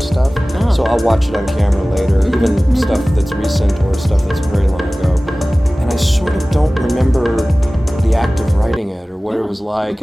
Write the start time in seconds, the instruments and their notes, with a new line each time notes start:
Already playing: analog synth bass D2, analog synth pad C3 F3 A3 D4
0.00 kalimba D5, closed hi-hat, high bongo, muted conga, shaker
0.12 kick, high conga, shaker
0.24 analog synth bass D2, closed hi-hat, high bongo, low bongo, shaker
0.36 kalimba D4, cross-stick, mid tom, high bongo, muted conga, high conga, low conga
0.49 closed hi-hat, low bongo, shaker
0.61 analog synth bass D2, kalimba C5, kick, shaker
0.74 muted conga, shaker
0.85 kalimba D4, cross-stick, low bongo
0.99 closed hi-hat, shaker
1.10 analog synth bass D2, kalimba D4, kick, mid tom, low bongo, muted conga, high conga, shaker
1.23 closed hi-hat, shaker
1.35 cross-stick
1.47 analog synth bass D2, kalimba D5, closed hi-hat, low bongo, high conga, shaker
1.59 kick, muted conga, shaker
1.72 kalimba F4, closed hi-hat, high bongo, low bongo, shaker
1.84 analog synth bass D2, mid tom
1.97 kalimba D5, closed hi-hat, high bongo, muted conga, shaker
2.08 kick, low bongo, low conga, shaker
2.21 analog synth bass D2, closed hi-hat, shaker
2.32 kalimba D4, cross-stick, high bongo, low bongo, muted conga, high conga
2.46 closed hi-hat, shaker
2.57 analog synth bass D2, kalimba C5, kick, shaker
2.70 low bongo, muted conga, low conga, shaker
2.82 kalimba D4, cross-stick
2.94 closed hi-hat, low bongo, shaker
3.06 analog synth bass D2, kalimba D4, kick, mid tom, muted conga, high conga, low conga, shaker
3.20 closed hi-hat, shaker
3.32 cross-stick, low bongo
3.44 analog synth bass D2, kalimba D5, closed hi-hat, high conga, shaker
3.55 kick, low bongo, muted conga, shaker
3.69 kalimba F4, closed hi-hat, high bongo, shaker
3.81 analog synth bass D2, kick, mid tom
3.93 kalimba D5, closed hi-hat, high bongo, low bongo, muted conga, shaker
4.05 kick, high conga, shaker
4.17 analog synth bass D2, closed hi-hat, high bongo, low bongo, shaker
4.29 kalimba D4, cross-stick, mid tom, high bongo, muted conga, high conga, low conga
4.43 closed hi-hat, shaker
4.54 analog synth bass D2, kalimba C5, kick, low bongo, shaker
4.67 muted conga, shaker
4.79 kalimba D4, cross-stick, low bongo
4.92 closed hi-hat, shaker
5.03 analog synth bass D2, kalimba D4, analog synth pad G4, kick, mid tom, low bongo, muted conga, high conga, shaker
5.17 closed hi-hat, shaker
5.27 cross-stick, low bongo
5.41 analog synth bass D2, kalimba D5, closed hi-hat, high conga, shaker
5.53 kick, muted conga, shaker
5.65 kalimba F4, closed hi-hat, high bongo, low bongo, shaker
5.78 analog synth bass D2, mid tom
5.90 kalimba D5, closed hi-hat, high bongo, low bongo, muted conga, shaker
6.02 kick, low conga, shaker
6.15 analog synth bass D2, closed hi-hat, shaker
6.26 kalimba D4, cross-stick, high bongo, low bongo, muted conga, high conga
6.40 closed hi-hat, shaker
6.51 analog synth bass D2, kalimba C5, kick, low bongo, shaker
6.65 muted conga, low conga, shaker
6.76 kalimba D4, cross-stick
6.89 closed hi-hat, low bongo, shaker
7.00 analog synth bass D2, kalimba D4, kick, mid tom, muted conga, high conga, low conga, shaker
7.13 closed hi-hat, low bongo, shaker
7.26 cross-stick
7.37 analog synth bass D2, kalimba D5, closed hi-hat, high conga, shaker
7.49 kick, low bongo, muted conga, shaker
7.62 kalimba F4, closed hi-hat, high bongo, shaker
7.74 analog synth bass D2, kick, mid tom, low bongo
7.87 kalimba D5, closed hi-hat, high bongo, muted conga, shaker
7.98 kick, high conga, shaker
8.11 analog synth bass D2, closed hi-hat, high bongo, low bongo, shaker
8.23 kalimba D4, cross-stick, mid tom, high bongo, muted conga, high conga, low conga
8.36 closed hi-hat, low bongo, shaker
8.48 analog synth bass D2, kalimba C5, kick, shaker
8.61 muted conga, shaker
8.72 kalimba D4, cross-stick, low bongo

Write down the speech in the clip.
stuff. Ah. so i'll watch it on camera later mm-hmm, even mm-hmm. stuff that's recent or stuff that's very long ago. And i sort of don't remember the act of writing it or what it mm-hmm, was like.